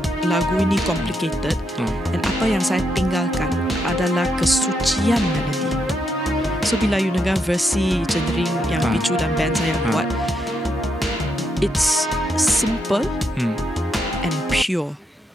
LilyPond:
<<
  \new Staff \with { instrumentName = "Analog synth lead" } { \time 4/4 \key f \minor \tempo 4 = 82 ees'4. r4. c'4~ | c'1 | ees'4. r4. bes4~ | bes1 |
ees'4. r4. c'4 | }
  \new Staff \with { instrumentName = "Analog synth pad" } { \time 4/4 \key f \minor << { <f c' aes'>1~ | <f c' aes'>1 | <des des' f'>1~ | <des des' f'>1 |
<f c' aes'>1 | } \\ { ees'1~ | ees'1 | ees'1~ | ees'1~ |
ees'1 | } >> }
  \new Staff \with { instrumentName = "Analog synth bass" } { \clef bass \time 4/4 \key f \minor f,,16 r16 f,,16 f,16 f,,16 f,,16 r16 f,,16 f,,16 r16 f,,16 f,16 f,,16 f,,16 r16 f,,16 | f,,16 r16 f,,16 f,16 f,,16 f,,16 r16 f,,16 f,,16 r16 f,,16 f,16 f,,16 f,,16 r16 f,,16 | des,16 r16 des,16 aes,,16 des,16 des,16 r16 des,16 des,16 r16 des,16 aes,,16 des,16 des,16 r16 des,16 | des,16 r16 des,16 aes,,16 des,16 des,16 r16 des,16 des,16 r16 des,16 des,16 aes,,16 des,16 r16 aes,,16 |
f,,16 r16 f,,16 f,16 f,,16 f,,16 r16 f,,16 f,,16 r16 f,,16 f,16 f,,16 f,,16 r16 f,,16 | }
  \new DrumStaff \with { instrumentName = "Drums" } \drummode { \time 4/4 <hh bd>16 hh16 hh16 hh16 <hh bd sn>16 hh16 hh16 hh16 <hh bd>16 hh16 hh16 hh16 <hh bd sn>16 hh16 hho16 hh16 | <hh bd>16 hh16 hh16 hh16 <hh bd sn>16 hh16 hh16 hh16 <hh bd>16 <hh sn>16 hh16 hh16 <hh bd sn>16 <hh toml>16 hho16 <hh toml>16 | <hh bd>16 hh16 hh16 hh16 <hh bd sn>16 hh16 hh16 hh16 <hh bd>16 hh16 hh16 hh16 <hh bd sn>16 hh16 hho16 hh16 | <hh bd>16 hh16 hh16 <hh toml>16 <hh bd sn>16 hh16 hh16 hh16 <hh bd>16 <hh sn>16 hh16 hh16 <hh bd sn>16 <hh toml>16 <hho tommh>16 <hh toml>16 |
<cymc hh bd>16 hh16 hh16 hh16 <hc hh bd sn>16 hh16 hh16 hh16 <hh bd>16 hh16 hh16 hh16 <hc hh bd sn>16 hh16 hho16 hh16 | }
>>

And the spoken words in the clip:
lagu ini complicated Hmm. dan apa yang saya tinggalkan adalah kesucian melodi. So bila you dengar versi cenderung yang Ah. Pichu dan band saya Ah. buat, it's simple Hmm. and pure.